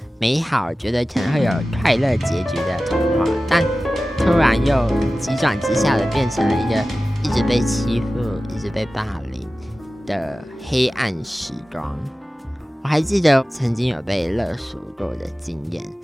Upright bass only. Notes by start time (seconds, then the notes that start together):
1.50 A1
1.97 G#1
2.08 F1
2.20 F#1
2.90 D2
3.48 F#1
3.60 G1
4.18 G#1
4.31 A1
5.01 E1
5.74 A1
6.50 E1
6.90 G#1
7.30 A1